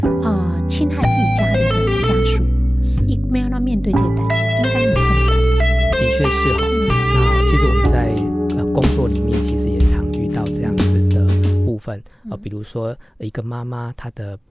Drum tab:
HH |------------|------------|xxxxxxxxxxxx|
SD |------------|------------|---o-----o-o|
BD |------------|------------|o-----o-----|